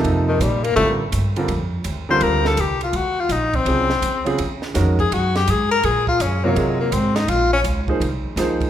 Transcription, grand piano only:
X:1
M:4/4
L:1/8
Q:"Swing" 1/4=166
K:Fmix
V:1 name="Grand piano"
[C,F,B,EA]2 z2 [D,G,CFB] z2 [D,G,CFB] | z3 [D,G,CFB]3 z2 | [K:Ebdor] z4 [D,G,CFA] z2 [D,G,CFA] | z2 [E,A,DGB] z4 z |
z3 [C,G,FBd]3 z2 | z3 [F,B,EAc] z2 [F,B,EAc]2 |]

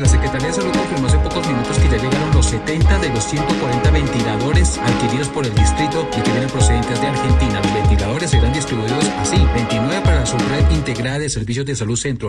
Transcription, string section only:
X:1
M:4/4
L:1/16
Q:"Swing 16ths" 1/4=87
K:C#m
V:1 name="String section"
[D,G,^B,G]3 [D,G,B,G]3 z [D,G,B,G]8 z | [E,G,CG]3 [E,G,CG] [E,G,CG]6 z [E,G,CG]4 z | [D,G,^B,G]3 [D,G,B,G]3 z [D,G,B,G]8 z | [E,G,CG]3 [E,G,CG] [E,G,CG]6 z [E,G,CG]4 z |]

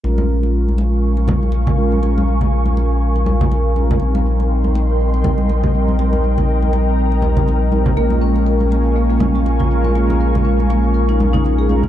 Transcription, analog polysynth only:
X:1
M:4/4
L:1/8
Q:"Swing 16ths" 1/4=121
K:Bbdor
V:1 name="Analog polysynth"
[A,DFB]6- [A,DFB] [A,DFB] | [A,DFB]6- [A,DFB] [A,DFB] | [G,CEB]6- [G,CEB] [G,CEB] | [G,CEB]6- [G,CEB] [G,CEB] |
[A,DFB]6- [A,DFB] [A,DFB] | [A,DFB]6- [A,DFB] [A,DFB] |]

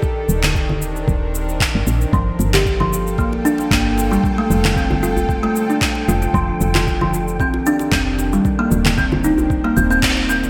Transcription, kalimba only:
X:1
M:4/4
L:1/16
Q:"Swing 16ths" 1/4=114
K:Cdor
V:1 name="Kalimba"
z16 | F, z2 G2 F,3 B, z D2 B, z2 G, | z A,3 C z F z2 A,2 D3 F z | F, z2 F2 F,3 C z D2 C z2 G, |
z B,3 C z E z2 B, C C z2 C z |]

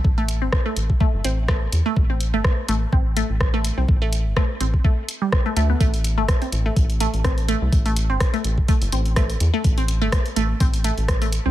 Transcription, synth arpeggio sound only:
X:1
M:4/4
L:1/16
Q:"Swing 16ths" 1/4=125
K:Am
V:1 name="Synth arpeggio sound"
z A, z C z A, z2 A, z C z A, z2 A, | z C z A, z2 A, z C z A, z2 A, z C | z A, z2 A, z C z A, z2 G, z A, A, B, | A, z2 A, z C z A, z2 A, z C z A, z |
z A, z C z A, z2 A, z C z A, z2 A, | z C z A, z2 A, z C z A, z2 A, z C |]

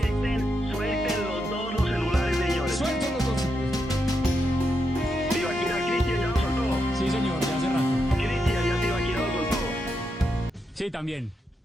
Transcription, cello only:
X:1
M:6/8
L:1/8
Q:3/8=57
K:Fm
V:1 name="Cello"
C2 E2 z F- | F2 E C2 C- | C2 E F3 | C3 C2 F- |
F2 E D2 z |]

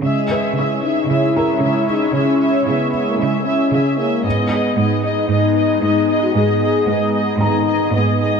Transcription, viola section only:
X:1
M:4/4
L:1/8
Q:1/4=114
K:C#dor
V:1 name="Viola section"
[Ge] [Ge] [Ge] [Ge] [Ge] [Ge] [Ge] [Ge] | [Ge] [Ge] [Ge] [Ge] [Ge] [Ge] [Ge] [Ge] | [Gd] [Gd] [Gd] [Gd] [Gd] [Gd] [Gd] [Gd] | [Gd] [Gd] [Gd] [Gd] [Gd] [Gd] [Gd] [Gd] |]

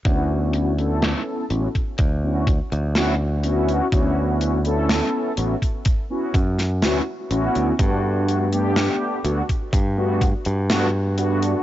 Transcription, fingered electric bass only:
X:1
M:4/4
L:1/16
Q:1/4=62
K:D
V:1 name="Fingered electric bass" clef=bass
D,,4 z2 A,,, z D,,2 z D,,4 z | D,,4 z2 A,,, z3 F,,2 D,, z A,,, D,, | G,,4 z2 D,, z G,,2 z G,,4 z |]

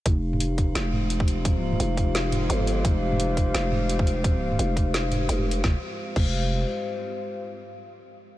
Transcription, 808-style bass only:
X:1
M:4/4
L:1/8
Q:"Swing 16ths" 1/4=172
K:Fm
V:1 name="808-style bass" clef=bass
F,,,4 F,,,4- | F,,,2 F,,,4 G,,,2 | F,,,4 F,,,4- | F,,,2 F,,,4 F,,,2 |
F,,, z2 F,,,3 z2 | z8 |]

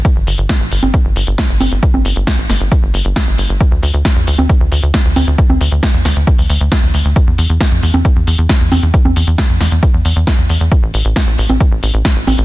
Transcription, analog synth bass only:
X:1
M:4/4
L:1/16
Q:1/4=135
K:Dm
V:1 name="Analog synth bass" clef=bass
z G,,, G,,, G,,, z A,,, G,,, G,,, z G,,, G,,, G,,, z G,,, G,,, G,,, | z G,,, G,,, G,,, z A,,, G,,, G,,, z G,,, G,,, G,,, z G,,, G,,, G,,, | z D,, D,, D,, z E,, D,, D,, z D,, D,, D,, z D,, D,, D,, | z D,, D,, D,, z E,, D,, D,, z D,, D,, D,, z D,, D,, D,, |
z E,, E,, E,, z F,, E,, E,, z E,, E,, E,, z E,, E,, E,, | z E,, E,, E,, z F,, E,, E,, z E,, E,, E,, z E,, E,, E,, | z A,,, A,,, A,,, z B,,, A,,, A,,, z A,,, A,,, A,,, z A,,, A,,, A,,, |]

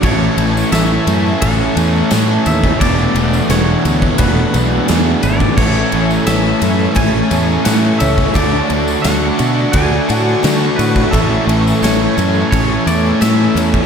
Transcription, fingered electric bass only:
X:1
M:4/4
L:1/8
Q:1/4=87
K:A
V:1 name="Fingered electric bass" clef=bass
A,,, A,,, A,,, F,, A,,, E,, A,, _E,, | E,,, E,,, E,,, D,, E,,, B,,, E,, G,,, | A,,, A,,, A,,, F,, A,,, E,, A,, C,, | D,, D,, D,, B,, D,, A,, D, A,, |
A,,, A,,, A,,, F,, A,,, E,, A,, E,, |]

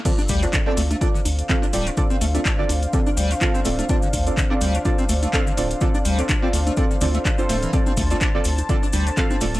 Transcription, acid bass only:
X:1
M:4/4
L:1/16
Q:"Swing 16ths" 1/4=125
K:Dm
V:1 name="Acid bass"
D, D G, F, D, C A, A, D D, z2 D, D G, F, | D, C A, A, D D, z2 D, D G, F, D, C A, A, | D D, z2 D, D G, F, D, C A, A, D D, z2 | D, D G, F, D, C A, A, D D, D, A, D z A, E, |
D, C A, A, D D, z2 D, D G, F, D, C A, A, |]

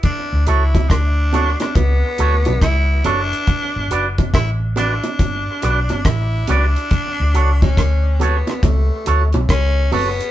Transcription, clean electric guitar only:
X:1
M:4/4
L:1/8
Q:"Swing 16ths" 1/4=70
K:D
V:1 name="Clean electric guitar"
z [FAc] z [FAc] z [FAc] z [FAc] | z [FBd] z [FBd] z [FBd] z [FBd] | z [FAc] z [FAc] z [FAc] z [FAc] |]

